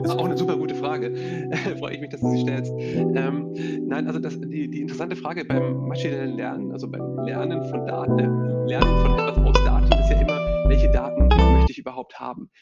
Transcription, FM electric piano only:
\new Staff \with { instrumentName = "FM electric piano" } { \time 4/4 \key e \minor \tempo 4 = 82 << { r1 | r1 | r4. <fis' d''>16 <g' e''>16 <fis' d''>16 <g' e''>16 <a' fis''>16 <b' g''>8 r8. | r1 | } \\ { <c c' d' e' b'>2. <b, b dis' fis' a'>4 | <e b d' fis' g'>2.~ <e b d' fis' g'>8 <c c' d' e' b'>8~ | <c c' d' e' b'>2. <b, a dis' fis' b'>4 | <e b fis' g' d''>2.~ <e b fis' g' d''>8 <e c' e' b' d''>8 | } >> }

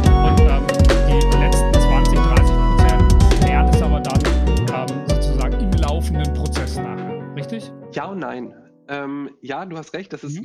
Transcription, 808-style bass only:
\new Staff \with { instrumentName = "808-style bass" } { \clef bass \time 4/4 \key b \minor \tempo 4 = 143 fis,,8 fis,16 fis,,8 r8 fis,,4. g,,16. fis,,16. | e,,4 g,,8 e,,8. d,,16 e,,8 e,,16 d,,16 e,,8 | b,,8. b,,8 r8 b,,4 b,16 r4 | g,,4. d,2~ d,8 |
r1 | r1 | }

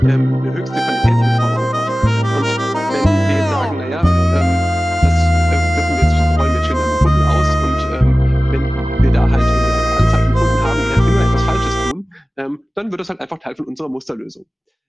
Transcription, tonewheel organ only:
\new Staff \with { instrumentName = "Tonewheel organ" } { \time 12/8 \key c \mixolydian \tempo 4. = 60 <g c' e' bes'>1. | <bes e' fis' des''>8 <a ees' f' c''>1~ <a ees' f' c''>4. | <bes e' g' c''>1. | }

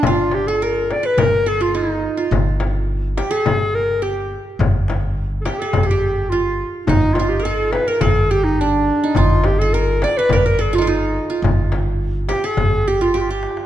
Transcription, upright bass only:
\new Staff \with { instrumentName = "Upright bass" } { \clef bass \time 4/4 \tempo 4 = 105 g,,2 g,,2 | g,,2 g,,2 | g,,2 g,,2 | g,,2 g,,2 |
g,,2 g,,2 | g,,2 g,,2 | }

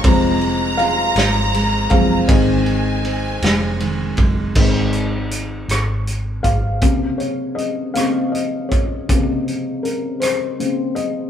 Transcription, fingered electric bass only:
\new Staff \with { instrumentName = "Fingered electric bass" } { \clef bass \time 6/8 \key bes \minor \tempo 4. = 53 f,,4. aes,,4 ges,,8 | aes,,4. f,,4 ges,,8 | aes,,4. aes,,4 aes,,8 | r2. |
r2. | }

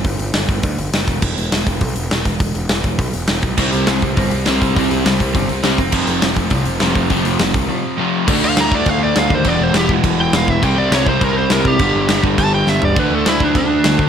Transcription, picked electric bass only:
\new Staff \with { instrumentName = "Picked electric bass" } { \clef bass \time 4/4 \key g \major \tempo 4 = 204 g,,8 g,,8 g,,8 g,,8 d,8 g,,8 fis,,8 e,,8 | e,,8 e,,8 e,,8 e,,8 b,,8 e,,8 e,,8 e,,8 | e,,8 e,,8 e,,8 e,,8 b,,8 e,,8 e,,8 b,,8 | c,8 c,8 c,8 c,8 g,,8 c,8 c,8 c,8 |
c,8 c,8 c,8 c,8 g,,8 c,8 c,8 f,,8 | f,,8 f,,8 f,,8 f,,8 c,8 f,,8 f,,8 f,,8 | f,,8 f,,8 f,,8 c,8 r2 | d,8 d,8 d,4 d,4 d,8 ees,8 |
e,,8 e,,8 e,,4 e,,4 e,,8 e,,8 | c,8 c,8 c,4 c,4 c,8 c,8 | g,,8 g,,8 g,,4 g,,4 g,,8 g,,8 | d,8 d,8 d,4 d,4 d,8 d,8 | }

